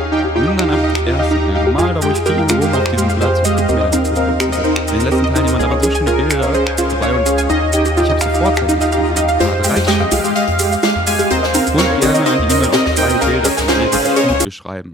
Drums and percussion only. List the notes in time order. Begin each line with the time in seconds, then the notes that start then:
0.59 finger snap
0.95 finger snap
1.79 maracas
2.02 maracas
2.15 maracas
2.26 maracas
2.49 finger snap, maracas
2.62 maracas
2.73 maracas
2.86 finger snap
2.98 maracas
3.10 maracas
3.21 maracas
3.45 maracas
3.57 maracas
3.69 maracas
3.93 maracas
4.05 maracas
4.16 maracas
4.40 finger snap, maracas
4.53 maracas
4.64 maracas
4.76 finger snap
4.88 maracas
5.00 maracas
5.11 maracas
5.36 maracas
5.47 maracas
5.60 maracas
5.83 maracas
5.95 maracas
6.07 maracas
6.30 finger snap, maracas
6.42 maracas
6.54 maracas
6.67 finger snap
6.78 maracas
6.90 maracas
7.02 maracas
7.26 maracas
7.38 maracas
7.50 maracas
7.73 maracas
7.85 maracas
7.97 maracas
8.21 finger snap, maracas
8.34 maracas
8.45 maracas
8.57 finger snap
8.69 maracas
8.81 maracas
8.92 maracas
9.17 maracas
9.28 maracas
9.40 closed hi-hat, maracas
9.64 closed hi-hat, open hi-hat, maracas
9.76 snare, maracas
9.87 snare, closed hi-hat, maracas
10.11 closed hi-hat, open hi-hat, maracas
10.24 maracas
10.36 closed hi-hat, maracas
10.47 closed hi-hat
10.59 closed hi-hat, open hi-hat, maracas
10.72 maracas
10.82 snare, closed hi-hat, maracas
11.07 closed hi-hat, open hi-hat, maracas
11.19 maracas
11.30 closed hi-hat, maracas
11.43 snare
11.54 closed hi-hat, open hi-hat, maracas
11.66 maracas
11.78 snare, closed hi-hat, maracas
12.02 closed hi-hat, open hi-hat, maracas
12.15 maracas
12.26 closed hi-hat, maracas
12.50 closed hi-hat, open hi-hat, maracas
12.63 maracas
12.72 snare, closed hi-hat, maracas
12.85 snare
12.97 closed hi-hat, open hi-hat, maracas
13.10 maracas
13.21 closed hi-hat, maracas
13.45 closed hi-hat, open hi-hat, maracas
13.57 snare, maracas
13.68 snare, closed hi-hat, maracas
13.92 closed hi-hat, open hi-hat, maracas
14.05 maracas
14.16 closed hi-hat, maracas
14.28 closed hi-hat
14.40 closed hi-hat, open hi-hat, maracas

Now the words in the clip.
Nimm dann einfach das erste Bild und mal da ruhig viel rum auf diesem Blatt, so kick mir deine Frequency. Bei den letzten Teilnehmern, da waren so schöne Bilder dabei und ich habe sofort sein Licht gesehen. Da, da reicht schon ein Bild. Und gerne an die E-Mail auch drei Bilder von dir, die dich gut beschreiben.